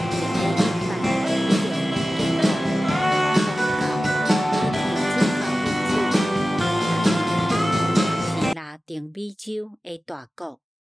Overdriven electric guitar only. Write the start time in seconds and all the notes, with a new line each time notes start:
Already playing: A2 F3 A3 C4 F4
0.57 A2 F3 A3 C4 F4
1.03 C3 E3 G3 C4 E4
1.73 C3 E3 G3 C4 E4
2.42 C3 E3 G3 C4 E4
2.88 D3 A3 D4 F#4
3.56 D3 A3 D4 F#4
4.26 D3 A3 D4 F#4
4.72 G2 D3 G3 B3 D4 G4
5.42 G2 D3 G3 B3 D4 G4
6.12 G2 D3 G3 B3 D4 G4
6.57 A2 F3 A3 C4 F4
7.27 A2 F3 A3 C4 F4
7.96 A2 F3 A3 C4 F4
8.41 C3 E3 G3 C4 E4